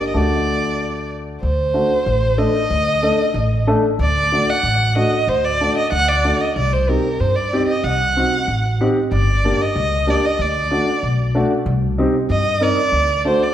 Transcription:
Already playing: upright bass G1, upright piano A#3 D4 G4
0.08 violin D#5
0.14 upright bass D2, upright piano A3 D4 F#4, violin D5
1.42 upright bass D2, violin C5
1.74 upright piano A3 D4 F#4
2.06 upright bass A1
2.38 upright piano A3 D4 A4, violin D#5
2.70 upright bass D2
3.02 upright piano A3 D4 A4
3.34 upright bass A1
3.67 upright piano A3 D4 A4
3.99 upright bass D2, violin D5
4.32 upright piano A3 D4 F#4
4.50 violin F#5
4.63 upright bass A1
4.96 upright piano A3 D4 F#4, violin D#5
5.27 upright bass D2, violin C5
5.45 violin D5
5.61 upright piano A3 D4 F#4
5.78 violin D#5
5.92 upright bass D2, violin F#5
6.08 violin D5
6.24 upright piano A3 D4 F#4
6.40 violin D#5
6.56 upright bass C2, violin D5
6.73 violin C5
6.89 upright piano C4 D#4 G4, violin A#4
7.20 upright bass G2, violin C5
7.35 violin D5
7.53 upright piano C4 D#4 G4
7.67 violin D#5
7.83 upright bass C2, violin F#5
8.16 upright piano C4 D#4 F#4
8.48 upright bass A1
8.81 upright piano C4 D#4 G4
9.12 upright bass G1, violin D5
9.45 upright piano A#3 D4 G4
9.62 violin D#5
9.76 upright bass C#2
10.07 upright piano A#3 D4 G4, violin D5
10.25 violin D#5
10.39 upright bass D2, violin D5
10.71 upright piano A3 D4 F#4
11.03 upright bass B1
11.35 upright piano A3 D4 F#4
11.66 upright bass C2
11.98 upright piano C4 D#4 G4
12.30 upright bass G2, violin D#5
12.61 upright piano C4 D#4 A#4, violin D5
12.92 upright bass D2
13.25 upright piano A3 D4 F#4, violin C5
13.43 violin D5

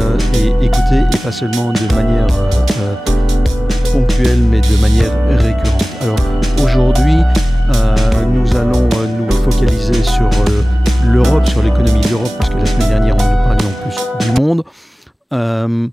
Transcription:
Already playing: sub bass E1, felt piano G3 B3 D4 F#4 G4 B4, synth texture F#5
0.19 snare
0.34 felt piano B4, closed hi-hat
0.73 felt piano F#5, closed hi-hat
1.12 snare, closed hi-hat
1.53 closed hi-hat
1.75 snare
1.89 sub bass E1, felt piano A3 B3 D4 G4 E5, kick, closed hi-hat
2.29 felt piano D5, kick, closed hi-hat
2.51 sub bass B1, closed hi-hat
2.68 snare, closed hi-hat
3.06 sub bass E1, felt piano A3 B3 D4 G4, closed hi-hat
3.29 closed hi-hat
3.45 felt piano B4, kick, closed hi-hat
3.70 snare
3.84 felt piano B4, closed hi-hat
4.09 snare
4.23 sub bass B1, snare, closed hi-hat
4.63 open hi-hat
4.99 felt piano A3 B3 D4 A4 D5, kick, closed hi-hat
5.40 felt piano E5, kick, closed hi-hat
5.62 sub bass B1, snare
5.79 snare, closed hi-hat
6.01 closed hi-hat
6.15 sub bass E1, felt piano A3 B3 D4 G4, kick, closed hi-hat
6.42 snare
6.57 felt piano D5, closed hi-hat
6.64 felt piano E5
6.73 felt piano D5
6.95 sub bass B1, felt piano F#5, closed hi-hat
7.18 sub bass B1
7.34 sub bass E1, snare, closed hi-hat
7.74 closed hi-hat
7.96 snare
8.11 sub bass E1, felt piano G3 B3 D4 F#4 E5, music box E4, kick, closed hi-hat, tabla na
8.51 music box A4, felt piano D5, kick, closed hi-hat, tabla na, tabla ge
8.72 sub bass B1, closed hi-hat, tabla na
8.89 music box E4, snare, closed hi-hat, tabla na
9.28 sub bass E1, felt piano G3 B3 D4 F#4, music box G4, closed hi-hat, tabla na
9.50 closed hi-hat, tabla na
9.67 felt piano B4, music box E5, kick, closed hi-hat, tabla na
9.90 snare, tabla na
10.07 music box E4, felt piano F#5, closed hi-hat, tabla na
10.29 snare, tabla na
10.46 sub bass B1, music box D4, snare, closed hi-hat, tabla na, tabla ge
10.68 tabla na
10.84 music box E4, snare, closed hi-hat, tabla na
11.07 tabla na
11.22 felt piano G3 B3 D4 G4 E5, music box E4, closed hi-hat, tabla na
11.46 snare, closed hi-hat
11.63 music box E4, felt piano D5, tabla na, tabla ge
11.85 sub bass B1, closed hi-hat, tabla na
12.02 music box D4, snare, closed hi-hat, tabla na
12.25 closed hi-hat
12.40 sub bass E1, felt piano G3 B3 D4 F#5, music box G4, kick, closed hi-hat, tabla na
12.62 snare, tabla na
12.80 music box E5, felt piano E5, closed hi-hat, tabla na
13.01 tabla na
13.18 music box B4, felt piano F#5, closed hi-hat, tabla na
13.40 tabla na
13.58 music box D4, snare, closed hi-hat, tabla na
13.79 tabla na
13.97 music box B4, closed hi-hat, tabla na
14.19 snare, tabla na
14.29 felt piano F#5
14.35 tabla na

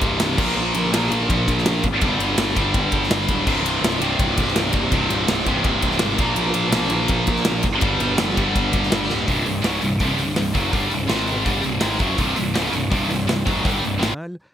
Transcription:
Already playing: distorted electric guitar C2 G2 C3
0.01 picked electric bass C1, kick, ride
0.20 picked electric bass C1, snare, ride
0.37 picked electric bass A#1, distorted electric guitar A#2 F3 A#3, kick, crash
0.56 picked electric bass A#1
0.74 picked electric bass A#1, ride
0.92 picked electric bass A#1, distorted electric guitar A#2 F3 A#3, snare, ride
1.04 snare
1.12 picked electric bass A#1, ride
1.29 picked electric bass A#1, kick, ride
1.48 picked electric bass A#1, kick, ride
1.58 snare
1.66 picked electric bass A#1, snare, ride
1.83 picked electric bass G#1, kick, ride
2.01 picked electric bass G1, distorted electric guitar G2 D3 G3, kick, ride
2.19 picked electric bass G1, ride
2.37 picked electric bass G1, snare, ride
2.48 snare
2.55 picked electric bass G1, distorted electric guitar G2 D3 G3, kick, ride
2.74 picked electric bass G1, kick, ride
2.92 picked electric bass G1, kick, ride
3.03 snare
3.10 picked electric bass G1, snare, ride
3.28 picked electric bass D1, kick, ride
3.46 picked electric bass C1, distorted electric guitar C2 G2 C3, kick, crash
3.63 picked electric bass C1, ride
3.81 picked electric bass C1, snare, ride
3.94 snare
4.00 picked electric bass C1, distorted electric guitar C2 G2 C3, ride
4.19 picked electric bass C1, kick, ride
4.37 picked electric bass C1, kick, ride
4.48 snare
4.55 picked electric bass C1, snare, ride
4.73 picked electric bass C1, kick, ride
4.92 picked electric bass C1, distorted electric guitar C2 G2 C3, kick, ride
5.10 picked electric bass C1, ride
5.28 picked electric bass C1, snare, ride
5.38 snare
5.46 picked electric bass C1, distorted electric guitar C2 G2 C3, kick, ride
5.64 picked electric bass C1, kick, ride
5.82 picked electric bass C1, kick, ride
5.91 snare
5.99 picked electric bass G#1, snare, ride
6.18 picked electric bass A#1, distorted electric guitar A#2 F3 A#3, kick, ride
6.35 picked electric bass A#1, ride
6.54 picked electric bass A#1, ride
6.71 picked electric bass A#1, distorted electric guitar A#2 F3, snare, ride
6.76 distorted electric guitar A#3
6.82 snare
6.90 picked electric bass A#1, ride
7.08 picked electric bass A#1, kick, ride
7.27 picked electric bass A#1, kick, ride
7.36 snare
7.45 picked electric bass A#1, snare, ride
7.63 picked electric bass F#1, kick, ride
7.80 picked electric bass G1, distorted electric guitar G2 D3 G3, kick, ride
8.00 picked electric bass G1, ride
8.18 picked electric bass G1, snare, ride
8.35 picked electric bass G1, distorted electric guitar G2 D3 G3, kick, ride
8.56 picked electric bass G1, kick, ride
8.73 picked electric bass G1, kick, ride
8.83 snare
8.91 picked electric bass G1, snare, ride
9.09 picked electric bass D1, snare
9.27 picked electric bass C1, distorted electric guitar C2 G2 C3, kick, open hi-hat
9.45 picked electric bass C1, distorted electric guitar C2 G2, open hi-hat
9.62 picked electric bass C#1, distorted electric guitar C#2 G#2 C#3, snare, open hi-hat
9.73 snare
9.82 picked electric bass C1, distorted electric guitar C2 G2, open hi-hat
9.99 picked electric bass C1, distorted electric guitar C2 G2 C3, kick, open hi-hat
10.17 picked electric bass C1, distorted electric guitar C2 G2, open hi-hat
10.36 picked electric bass C1, distorted electric guitar C2 G2, snare, open hi-hat
10.54 picked electric bass F#1, distorted electric guitar F#2 C#3 F#3, kick, open hi-hat
10.72 picked electric bass G1, distorted electric guitar G2 D3 G3, kick, open hi-hat
10.89 picked electric bass C1, distorted electric guitar C2 G2, open hi-hat
11.07 picked electric bass G#1, distorted electric guitar G#2 D#3 G#3, snare, open hi-hat
11.28 open hi-hat
11.43 picked electric bass G1, distorted electric guitar G2 D3 G3, kick, open hi-hat
11.62 picked electric bass C1, distorted electric guitar C2 G2, open hi-hat
11.80 picked electric bass G#1, distorted electric guitar G#2 D#3 G#3, snare, open hi-hat
11.99 picked electric bass F#1, distorted electric guitar F#2 C#3 F#3, kick, open hi-hat
12.18 picked electric bass C1, distorted electric guitar C2 G2 C3, kick, open hi-hat
12.36 picked electric bass C1, distorted electric guitar C2 G2, open hi-hat
12.54 picked electric bass C#1, distorted electric guitar C#2 G#2 C#3, snare, open hi-hat
12.66 snare
12.72 picked electric bass C1, distorted electric guitar C2 G2, open hi-hat
12.91 picked electric bass C1, distorted electric guitar C2 G2 C3, kick, open hi-hat
13.09 picked electric bass C1, distorted electric guitar C2 G2, open hi-hat
13.27 picked electric bass C1, distorted electric guitar C2 G2, snare, open hi-hat
13.46 picked electric bass F#1, distorted electric guitar F#2 C#3 F#3, kick, open hi-hat
13.64 picked electric bass G1, distorted electric guitar G2 D3 G3, kick, open hi-hat
13.81 picked electric bass C1, distorted electric guitar C2 G2, open hi-hat
13.99 picked electric bass G#1, distorted electric guitar G#2 D#3 G#3, snare, open hi-hat

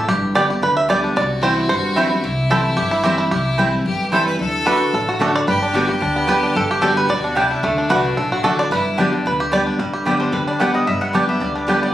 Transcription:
0.08 upright bass G1, steel-string acoustic guitar G2, five-string banjo G4
0.35 steel-string acoustic guitar D3 G3 B3 G4, mandolin B3 G4 D5 G5, five-string banjo D5
0.50 steel-string acoustic guitar B3 G4, five-string banjo G4
0.62 upright bass D2, steel-string acoustic guitar D3, five-string banjo B4
0.77 five-string banjo E5
0.89 steel-string acoustic guitar D3 G3 B3 G4, mandolin B3 G4 D5 G5, five-string banjo D5
1.04 five-string banjo D4
1.16 upright bass C2, steel-string acoustic guitar C3, fiddle F#4, five-string banjo D5
1.42 steel-string acoustic guitar E3 G3 C4 E4, mandolin C4 E4 C5 G5, five-string banjo C5
1.69 upright bass G1, steel-string acoustic guitar G2, five-string banjo C5
1.96 steel-string acoustic guitar E3 G3 C4 E4, mandolin C4 E4 C5 G5, five-string banjo E4
2.11 steel-string acoustic guitar C4 E4
2.23 upright bass C2, steel-string acoustic guitar C3, fiddle E4
2.50 steel-string acoustic guitar E3 G3 C4 E4, mandolin C4 E4 C5 G5, five-string banjo A4
2.77 upright bass G1, steel-string acoustic guitar G2, five-string banjo G4
2.91 five-string banjo E4
3.03 steel-string acoustic guitar E3 G3 C4 E4, mandolin C4 E4 C5 G5, five-string banjo G4
3.18 five-string banjo E4
3.31 upright bass C2, steel-string acoustic guitar C3, fiddle E4, five-string banjo G4
3.58 steel-string acoustic guitar E3 G3 C4 E4, mandolin C4 E4 C5 G5
3.85 upright bass G1, steel-string acoustic guitar G2, fiddle G4
4.12 steel-string acoustic guitar E3 G3 C4 E4, mandolin C4 E4 C5 G5, fiddle A4
4.27 fiddle B4
4.39 upright bass D2, steel-string acoustic guitar D3, fiddle A4
4.65 steel-string acoustic guitar D3 A3 D4 F#4, mandolin A3 F#4 D5 F#5, five-string banjo B4
4.94 upright bass A1, steel-string acoustic guitar A2, five-string banjo A4
5.09 five-string banjo F#4
5.19 steel-string acoustic guitar D3 A3 D4 F#4, mandolin A3 F#4 D5 F#5, five-string banjo A4
5.36 five-string banjo D5
5.47 upright bass G1, steel-string acoustic guitar G2, fiddle G4, five-string banjo B4
5.62 five-string banjo D4
5.73 steel-string acoustic guitar D3 G3 B3 G4, five-string banjo G3, mandolin B3 G4 D5 G5, fiddle F#4
5.88 steel-string acoustic guitar B3 G4, fiddle G4, five-string banjo G4
6.00 upright bass D2, steel-string acoustic guitar D3, five-string banjo D4
6.16 five-string banjo B3
6.27 steel-string acoustic guitar D3 G3 B3 G4, mandolin B3 G4 D5 G5, five-string banjo B4
6.43 five-string banjo D4
6.55 upright bass G1, steel-string acoustic guitar G2, five-string banjo A4
6.71 five-string banjo G4
6.81 steel-string acoustic guitar D3 G3 B3 G4, mandolin B3 G4 D5 G5, fiddle F#4, five-string banjo A4
6.97 five-string banjo B4
7.09 upright bass D2, steel-string acoustic guitar B2, five-string banjo D5
7.24 five-string banjo D4
7.35 steel-string acoustic guitar C3, five-string banjo G3, mandolin B3 G4 D5 G5, fiddle E4
7.51 five-string banjo D4
7.63 upright bass D2, steel-string acoustic guitar D3, five-string banjo A3, fiddle D4
7.78 five-string banjo D4
7.89 upright bass C2, steel-string acoustic guitar D3 A3 D4 F#4, mandolin A3 F#4 D5 F#5, five-string banjo B4
8.05 five-string banjo D3, steel-string acoustic guitar D4 F#4
8.17 upright bass B1, steel-string acoustic guitar A2, five-string banjo A4
8.32 five-string banjo F#4
8.43 upright bass A1, steel-string acoustic guitar D3 A3 D4 F#4, mandolin A3 F#4 D5 F#5, five-string banjo A4
8.59 five-string banjo D5
8.71 upright bass G1, steel-string acoustic guitar G2, fiddle E4, five-string banjo B4
8.98 steel-string acoustic guitar D3 G3 B3 G4, mandolin B3 G4 D5 G5, fiddle D4, five-string banjo D4
9.12 five-string banjo D3, steel-string acoustic guitar B3 G4
9.25 upright bass D2, steel-string acoustic guitar D3, five-string banjo B4
9.40 five-string banjo G4
9.51 steel-string acoustic guitar D3 G3 B3 G4, mandolin B3 G4 D5 G5, five-string banjo D5
9.67 five-string banjo D4
9.79 upright bass G1, steel-string acoustic guitar G2, five-string banjo G3
9.93 five-string banjo G4
10.05 steel-string acoustic guitar D3 G3 B3 G4, five-string banjo G3, mandolin B3 G4 D5 G5
10.20 five-string banjo D4, mandolin C5
10.32 upright bass D2, steel-string acoustic guitar D3, five-string banjo G3, mandolin B4
10.48 five-string banjo D4, mandolin D5
10.60 steel-string acoustic guitar D3 G3 B3 G4, mandolin B3 G4 D5 F#5 G5, five-string banjo B3
10.74 five-string banjo G3, mandolin D#5
10.87 upright bass G1, steel-string acoustic guitar G2, five-string banjo G3, mandolin E5
11.01 five-string banjo B3, mandolin F#5
11.13 steel-string acoustic guitar D3 G3 B3 G4, mandolin B3 G4 D5 G5, five-string banjo D4
11.27 five-string banjo B3, steel-string acoustic guitar B3 G4, mandolin E5
11.40 upright bass D2, steel-string acoustic guitar D3, five-string banjo G3, mandolin D5
11.55 five-string banjo D4, mandolin G4
11.67 steel-string acoustic guitar D3 G3 B3 G4, five-string banjo D3, mandolin B3 G4 B4 D5 G5
11.83 five-string banjo B3, mandolin D5

